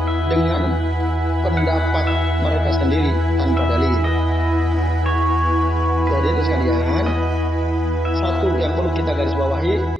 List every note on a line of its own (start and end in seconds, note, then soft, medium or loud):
0.00 9.96 E2 medium
0.00 9.96 E4 medium
0.00 9.96 B4 medium
0.00 9.96 F#5 medium
0.00 9.96 G#5 medium
0.00 9.96 B5 medium
0.07 1.57 E5 medium
1.57 2.07 F#5 medium
2.07 3.56 E5 medium
3.57 4.04 E5 medium
4.04 5.08 D#5 medium
5.06 6.02 C#5 medium
6.07 7.10 B4 medium
7.06 8.05 D#5 medium
8.05 9.96 E5 medium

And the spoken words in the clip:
dengan pendapat mereka sendiri tanpa dalil. Nah, jadi itu sekalian, satu yang perlu kita garis bawahi,